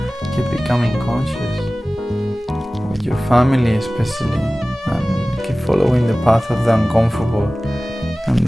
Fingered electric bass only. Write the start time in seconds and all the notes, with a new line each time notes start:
0.22 F#1
0.59 D#2
0.73 muted fingered electric bass stroke
0.85 B1
1.22 D#2
1.35 muted fingered electric bass stroke
1.47 G#1
1.85 F#1
1.98 muted fingered electric bass stroke
2.10 G#2
2.49 D#2
2.73 G#2
3.11 G#1
3.35 E1
3.61 E1
3.86 muted fingered electric bass stroke
3.98 G1
4.24 D2
4.62 B1
4.75 muted fingered electric bass stroke
4.87 G1
5.25 B1
5.38 muted fingered electric bass stroke
5.50 E1
5.88 D2
6.01 muted fingered electric bass stroke
6.13 E2
6.51 B1
6.76 E2
7.13 E1
7.38 C#2
7.64 C#2
7.89 muted fingered electric bass stroke
8.02 E2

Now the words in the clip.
Keep becoming conscious with your family, especially, and keep following the path of the uncomfortable and